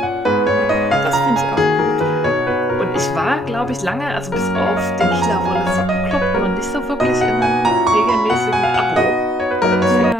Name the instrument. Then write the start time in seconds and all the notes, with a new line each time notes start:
grand piano
Already playing: A#3 C#4
0.03 A#2 F#5
0.25 G#2 B3 G#4 B4
0.47 G#2 C#5
0.69 G#2 D#5
0.91 C#3 C#4 G#4 F5
1.13 C#3 A#5
1.36 C#3 G#5
1.57 D#3 A#3 F#4 G#4
1.79 D#3 A#4
2.00 D#3 B4
2.24 B2 D#4 F#4 C#5
2.47 B2 B4
2.69 B2 A#4
2.95 C#3 C#4 F4 G#4
3.18 C#3
3.42 C#3
3.65 C#3
3.88 C#3
4.10 C#3
4.32 F#2 A#3 C#4 F#4 A#4
4.55 C#5
4.66 F5
4.77 D#5
5.01 F2 B3 C#4 G#4 F5
5.11 G#5
5.22 A#5
5.45 G#5
5.55 F5
5.67 F#2 C#5
5.78 F5
5.89 D#5
6.11 C#5
6.22 B4
6.34 A#3 C#4 F#4 A#4
7.00 B2 B3 D#4 F#4 D#5
7.21 F#5
7.42 G#5
7.65 A#2 C#4 E4 F#4 A#5
7.87 C#6
8.09 B5
8.30 B2 F#5
8.53 G#5
8.63 F5
8.74 F#5
8.96 B3 D#4 F#4 D#5
9.40 C#5
9.51 B4
9.62 F#2 A#3 D#4 F#4 A#4
9.72 B4
9.82 C#5
10.04 D#5